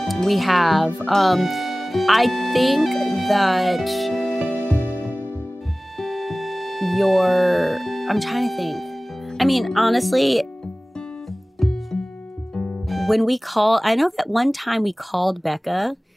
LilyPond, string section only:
\new Staff \with { instrumentName = "String section" } { \time 3/4 \key e \minor \tempo 4 = 96 << { <g' d''>2. | <fis e''>2. | <e' d''>2. | r2. |
r2. | r2. | r2. | } \\ { b2. | g2.~ | g2. | r2. |
r2. | r2. | r2. | } >> }